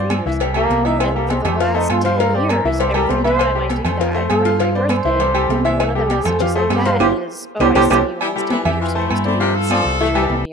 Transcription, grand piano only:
Already playing: C4 C5 D5
0.26 E3 E4 E5
0.41 G3 G4 A4
0.56 G3 G4 A4
0.86 E3 E4 E5
1.16 G3 G4 A4
1.45 A3 A4 C5
1.60 F3 F4 F5
1.74 A3 A4 C5
2.05 F3 F4 F5
2.19 F3 F4 F5
2.34 C4 C5 D5
2.65 E3 E4 E5
2.80 G3 G4 A4
2.94 G3 G4 A4
3.25 E3 E4 E5
3.55 G3 G4 A4
3.85 A3 A4 C5
4.00 F3 F4 F5
4.15 A3 A4 C5
4.45 F3 F4 F5
4.60 F3 F4 F5
4.75 C4 C5 D5
5.05 E3 E4 E5
5.20 G3 G4 A4
5.34 G3 G4 A4
5.64 E3 E4 E5
5.95 G3 G4 A4
6.25 A3 A4 C5
6.41 F3 F4 F5
6.55 A3 A4 C5
6.86 F3 F4 F5
7.00 F4 G4 C5
7.61 G4 A4 C5
7.76 G4 A4 C5
7.91 G4 A4 C5
8.36 G3 G4 A4
8.65 E3 E4 E5
8.95 A3 A4 C5
9.25 C4 C5 D5
9.40 F3 F4 F5
9.71 C4 C5 D5
10.01 E3 E4 E5
10.15 G3 G4 A4

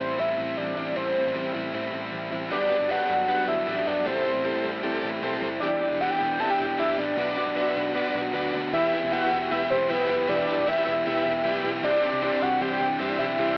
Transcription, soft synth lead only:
Already playing: C5
0.19 E5
0.57 D5
0.96 C5
2.51 D5
2.91 F#5
3.28 F#5
3.48 E5
3.87 D5
4.06 C5
5.60 D5
6.01 F#5
6.10 G5
6.40 A5
6.50 G5
6.79 E5
6.98 D5
8.73 E5
9.12 F#5
9.51 E5
9.71 C5
9.90 B4
10.29 D5
10.68 E5
11.84 D5
12.42 F#5
12.61 G5
13.18 E5

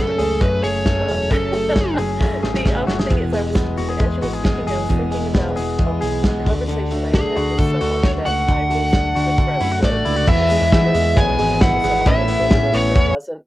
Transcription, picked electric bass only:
0.19 C#2
0.41 F#2
0.64 F#1
1.09 E1
1.31 F#1
1.98 F#1
2.21 F#2
2.43 A1
2.88 F#1
3.11 E1
3.78 E1
4.00 E2
4.22 G#1
4.67 F#1
4.90 E1
5.57 E1
5.79 E2
6.02 B1
6.47 D2
7.37 D2
7.59 D3
7.82 D2
8.27 C#2
8.48 D2
9.16 D2
9.38 D3
9.61 F#2
9.83 A1
10.06 C#2
10.28 E2
10.62 E2
10.72 E3
10.94 E2
11.17 B1
11.39 G#1
11.84 G#1
12.06 A1
12.40 A1
12.52 A2
12.74 A1
12.96 E2

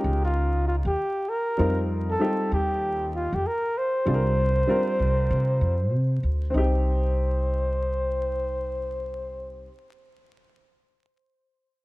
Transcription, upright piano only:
Already playing: G#3 C#4 D#4 F4 A#4
1.57 G3 C4 D#4 F4 A#4
2.19 G3 C4 D#4 F4 G4
4.05 G3 C4 D4 F4 G#4
4.14 A#4
4.67 G3 C4 D4 F4 A#4
6.50 C4 D#4
6.57 G4

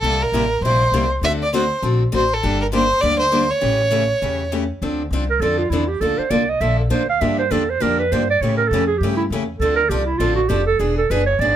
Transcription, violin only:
Already playing: A4
0.22 A#4
0.64 C5
1.25 E5
1.43 D5
1.55 C5
2.15 C5
2.34 A4
2.62 A#4
2.73 C5
3.01 D5
3.19 C5
3.50 C#5

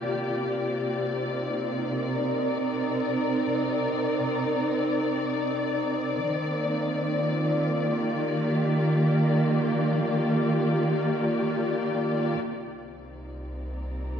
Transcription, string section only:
Already playing: A#3 F4 G4 D5
0.04 C3
0.55 C4
1.10 D#4
1.73 A#4
6.23 D#3
6.43 A#3
7.12 F4
7.93 G4
12.44 C3
12.79 C4
12.92 D#4
13.56 A#4

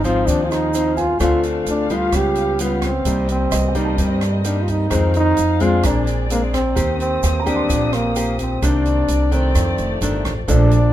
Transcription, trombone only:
0.05 F4
0.27 D4
0.45 F4
0.51 D#4
0.98 F4
1.21 F4
1.70 D4
1.93 F4
2.16 G4
2.62 B3
2.86 C4
3.31 C4
3.77 D#4
4.00 C4
4.46 D4
4.62 F4
4.70 D#4
5.17 D#4
5.63 F4
5.86 D4
6.32 A#3
6.54 C4
7.00 C4
7.47 D4
7.94 A#3
8.41 C4
8.64 D4
9.34 C4
10.50 D4

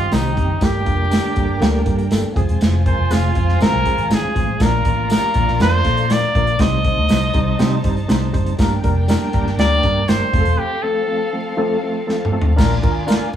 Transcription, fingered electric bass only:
0.12 C2
0.37 F#1
0.61 G1
0.87 F1
1.37 G1
1.49 G1
1.61 D2
1.86 G2
2.11 G1
2.37 F1
2.49 E1
2.61 F1
2.99 F1
3.11 F1
3.37 F2
3.61 G#1
3.73 C2
3.98 G#1
4.11 G#1
4.36 A1
4.60 A#1
4.86 A1
5.36 A#1
5.49 A#1
5.60 F2
5.85 A#2
6.35 A#1
6.59 C2
6.97 D2
7.10 C2
7.35 C2
7.59 C3
7.84 G1
8.09 C2
8.35 F#1
8.59 G1
8.84 F1
9.34 G1
9.46 G1
9.58 D2
9.84 G2
10.09 G1
10.34 F1
10.45 E1
12.58 A#1
12.84 G#1

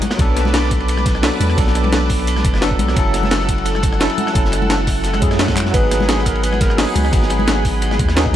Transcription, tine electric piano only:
0.17 F#3 B3 D4
0.21 A4
1.22 F#3 B3 D4 A4
1.55 F#3 B3 D4
1.60 A4
2.61 F#3 B3 D4 A4
2.94 F#3 C#4 E4
2.99 A4
3.99 F#3 C#4 E4 A4
4.32 F#3 C#4 E4
4.37 A4
5.21 F#3 C#4 E4 G#4
5.72 F#3 B3 D#4
5.76 G#4
6.77 F#3 B3 D#4 G#4
7.11 F#3 B3 D#4
7.15 G#4
8.16 F#3 B3 D#4 G#4

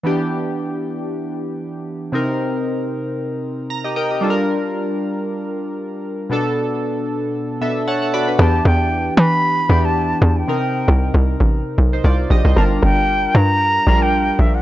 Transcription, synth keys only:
0.03 E3 B3 D4 G4
2.12 C3 C4 D#4 A#4
3.70 A#5
3.84 G4 D#5
3.96 A#4 D#5 G5
4.11 G4 D#5
4.21 G3 D4 F4 A4
4.30 A#4
6.30 B2 B3 D4 A4
7.61 B2 B3 D4 A4 E5
7.88 C#5 F#5 A5
8.02 A4 F#5
8.14 F#4 D5 B5
8.28 D4 B4
8.39 E3 B3 D4 G4
9.69 E3 B3 D4 G4
10.48 C3 C4 D#4 A#4
11.93 D#4 C5
12.05 F4 D5
12.31 G4 D#5
12.45 D#4 C5
12.56 G3 D4 F4 A#4
13.87 G3 D4 F4 A#4

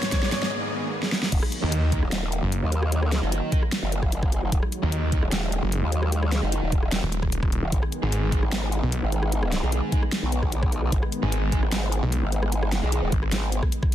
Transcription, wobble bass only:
1.32 D#1
2.03 D#1
2.63 D#2
3.04 D2
3.23 F#1
3.83 F#1
4.52 D#1
5.23 D#1
5.83 D#2
6.24 D2
6.43 F#1
6.63 D#1
7.63 D#1
7.72 G#1
8.43 G#1
9.03 G#1
9.63 B1
10.23 B1
10.92 G#1
11.63 G#1
12.23 G#1
12.64 G1
12.83 B1
13.03 D#1
13.32 G#1

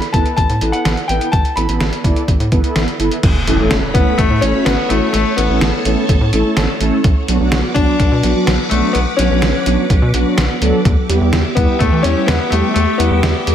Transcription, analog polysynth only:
0.14 B3 E4 A4 B4
0.61 B3 E4 A4 B4
0.73 B3 E4 A4 B4
1.09 B3 E4 A4 B4
1.57 B3 E4 A4 B4
1.69 B3 E4 A4 B4
2.04 B3 E4 A4 D5
2.52 B3 E4 A4 B4
2.64 B3 E4 A4 B4
2.99 B3 E4 A4 B4
3.47 A3 C#4 E4 A4
3.59 A3 C#4 E4 A4
3.95 A3 C#4 E4 A4
4.42 A3 C#4 E4 A4
4.54 A3 C#4 E4 F#4
4.90 A3 C#4 E4 F#4
5.38 A3 C#4 E4 A4
5.50 A3 C#4 E4 A4
5.86 A3 C#4 E4 A4
6.33 A3 C#4 E4 A4
6.45 A3 C#4 E4 A4
6.81 A3 C#4 E4 A4
7.28 F#3 B3 D4 F#4
7.40 F#3 B3 D4 F#4
7.76 F#3 B3 D4 F#4
8.24 F#3 B3 D4 F#4
8.36 F#3 B3 D4 F#4
8.71 F#3 B3 D4 F#4
9.19 F#3 B3 D4 F#4
9.31 F#3 B3 D4 F#4
9.66 F#3 B3 D4 F#4
10.14 F#3 B3 D4 F#4
10.26 F#3 B3 D4 F#4
10.62 F#3 B3 D4 A4
11.09 G3 B3 E4 G4
11.21 G3 B3 E4 G4
11.57 G3 B3 E4 G4
12.04 G3 B3 E4 G4
12.16 G3 B3 E4 G4
12.52 G3 B3 E4 G4
13.00 G3 B3 E4 G4
13.12 G3 B3 E4 G4
13.47 G3 B3 E4 A4

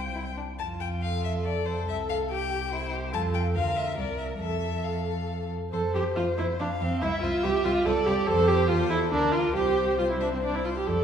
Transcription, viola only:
Already playing: C5
1.02 A4
1.87 A4
2.31 G4
2.71 C5
3.13 A4
3.55 A#4
3.97 A#4
4.40 A4
5.73 A4
5.95 G4
6.16 F4
6.38 E4
6.60 D4
6.81 C4
7.02 E4
7.22 F4
7.44 G4
7.65 F4
7.85 A4
8.06 G4
8.27 A4
8.48 G4
8.68 F4
8.90 E4
9.11 D4
9.32 F4
9.54 G4
9.98 F4
10.10 E4
10.21 D4
10.33 C4
10.43 D4
10.55 E4
10.65 F4
10.77 G4
10.87 A4

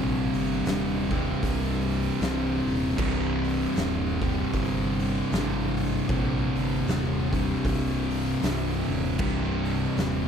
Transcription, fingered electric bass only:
Already playing: A#1
0.34 G1
0.65 D#1
1.43 C1
2.20 C1
2.66 D#1
2.99 C1
3.76 D#1
4.54 G1
5.31 G#1
6.09 A#1
6.55 G1
6.87 D#1
7.65 C1
8.42 C1
8.88 D#1
9.19 C1
9.97 D#1

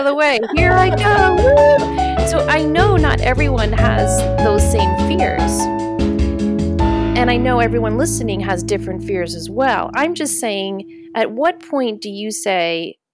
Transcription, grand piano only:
0.57 E5
0.77 F#5
1.17 G#5
1.57 A5
1.98 F#5
2.17 E5
2.38 D5
3.78 E5
3.97 F#5
4.38 G#5
4.79 A5
5.19 F#5
5.39 G#5
5.60 A5
6.80 A5

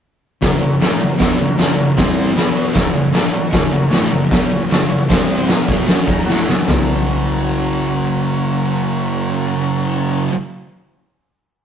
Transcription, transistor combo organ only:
0.42 C#4 F#4 A#4
0.61 C#4 F#4 A#4
0.82 C#4 F#4 A#4
1.01 C#4 F#4 A#4
1.21 C#4 F#4 A#4
1.42 C#4 F#4 A#4
1.63 C#4 F#4 A#4
1.80 C#4 F#4 A#4
1.97 C4 G4 C5
2.18 C4 G4 C5
2.37 B3 F#4 B4
2.54 B3 F#4 C#5
2.73 C#4 F#4 A#4
2.93 C#4 F#4 G#4
3.13 C#4 F#4 A#4
3.33 C#4 F#4 A#4
3.52 C#4 F#4 C#5
3.72 C#4 F#4 A#4
3.89 C#4 F#4 G#4
4.10 C#4 F#4 A#4
4.30 C#4 F#4 A#4
4.53 C#4 F#4 G#4
4.72 C#4 F#4 C#5
4.89 C#4 F#4 C#5
5.10 C4 G4 C5
5.32 C4 G4 C5
5.48 C#4 F#4 A#4
5.68 C#4 F#4 G#4
5.88 C#4 F#4 G#4
6.07 C#4 F#4 A#4 A#5
6.25 C#4 F#4 A#4 F#5
6.47 C#4 F#4 G#4
6.65 C#4 F#4 A#4

